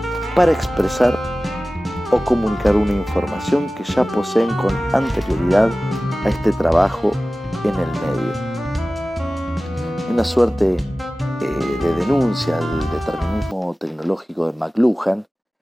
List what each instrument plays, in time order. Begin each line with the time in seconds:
Already playing: fretless electric bass A1, clean electric guitar C4
0.02 tenor saxophone A#4, closed hi-hat
0.22 clean electric guitar C4, tenor saxophone A4, closed hi-hat
0.43 fretless electric bass D2, tenor saxophone F4, closed hi-hat
0.63 tenor saxophone C4, kick, closed hi-hat
0.73 fretless electric bass F1
0.83 clean electric guitar A#3, closed hi-hat
1.03 fretless electric bass D2, clean electric guitar F4, closed hi-hat
1.24 fretless electric bass F1, closed hi-hat
1.44 clean electric guitar D#4, snare, closed hi-hat
1.65 snare, closed hi-hat
1.75 fretless electric bass F2
1.85 tenor saxophone A4, snare, closed hi-hat
1.96 fretless electric bass F2
2.05 tenor saxophone G4, snare, closed hi-hat
2.16 fretless electric bass F1
2.26 closed hi-hat
2.47 tenor saxophone F4, closed hi-hat
2.57 fretless electric bass A1
2.66 fretless electric bass D2, clean electric guitar D4, tenor saxophone A4, kick, closed hi-hat
2.87 fretless electric bass A1, closed hi-hat
3.07 fretless electric bass D2, clean electric guitar C4, closed hi-hat
3.19 fretless electric bass F#2
3.27 clean electric guitar D4, closed hi-hat
3.48 snare, closed hi-hat
3.68 closed hi-hat
3.88 fretless electric bass F#2, tenor saxophone A4, snare, closed hi-hat
4.09 tenor saxophone G4, closed hi-hat
4.29 closed hi-hat
4.48 fretless electric bass C3, tenor saxophone F#4, closed hi-hat
4.69 fretless electric bass C2, clean electric guitar A#3, tenor saxophone A#4, kick, closed hi-hat
4.80 fretless electric bass C2
4.90 closed hi-hat
5.10 fretless electric bass A1, clean electric guitar A3, kick, closed hi-hat
5.30 fretless electric bass C2, clean electric guitar G3, kick, snare, closed hi-hat
5.51 tenor saxophone A#4, snare, closed hi-hat
5.71 tenor saxophone A4, snare, closed hi-hat
5.82 fretless electric bass C3
5.91 tenor saxophone G4, snare, closed hi-hat
6.02 fretless electric bass C3
6.11 tenor saxophone D#4, closed hi-hat
6.22 fretless electric bass C2
6.32 kick, closed hi-hat
6.52 closed hi-hat
6.63 fretless electric bass D#2
6.72 fretless electric bass C2, kick, crash
6.92 tenor saxophone A#3, closed hi-hat
7.13 fretless electric bass C3, tenor saxophone C4, closed hi-hat
7.33 closed hi-hat
7.44 fretless electric bass A#1
7.53 tenor saxophone G4, snare, closed hi-hat
7.73 fretless electric bass C2, tenor saxophone F4, closed hi-hat
7.94 tenor saxophone D4, snare, closed hi-hat
8.04 fretless electric bass C3
8.14 tenor saxophone C4, closed hi-hat
8.34 fretless electric bass A#2, closed hi-hat
8.54 tenor saxophone D4, snare, closed hi-hat
8.65 fretless electric bass C2
8.75 fretless electric bass E2, tenor saxophone E4, kick, closed hi-hat
8.96 closed hi-hat
9.16 fretless electric bass E2, tenor saxophone C#4, closed hi-hat
9.37 closed hi-hat
9.48 fretless electric bass E2
9.57 tenor saxophone B3, snare, closed hi-hat
9.77 fretless electric bass E3, snare, closed hi-hat
9.98 snare, closed hi-hat
10.18 fretless electric bass E2, closed hi-hat
10.39 closed hi-hat
10.48 fretless electric bass C#2
10.58 closed hi-hat
10.79 fretless electric bass C2, kick, closed hi-hat
10.99 tenor saxophone C4, closed hi-hat
11.19 fretless electric bass C3, tenor saxophone D4, closed hi-hat
11.40 closed hi-hat
11.51 fretless electric bass A#1
11.61 tenor saxophone G#4, snare, closed hi-hat
11.80 fretless electric bass C2, tenor saxophone G4, closed hi-hat
12.00 tenor saxophone D#4, snare, closed hi-hat
12.12 fretless electric bass C3
12.21 tenor saxophone D4, closed hi-hat
12.41 fretless electric bass A#2, closed hi-hat
12.61 tenor saxophone F4, closed hi-hat
12.72 fretless electric bass C2
12.81 fretless electric bass E2, tenor saxophone G4, kick, closed hi-hat
13.01 closed hi-hat
13.20 fretless electric bass E2, tenor saxophone E4, kick, closed hi-hat
13.42 kick, closed hi-hat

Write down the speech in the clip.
para expresar o comunicar una información que ya poseen con anterioridad a este trabajo en el medio. Hay una suerte eh, de denuncia al determinismo tecnológico de McLuhan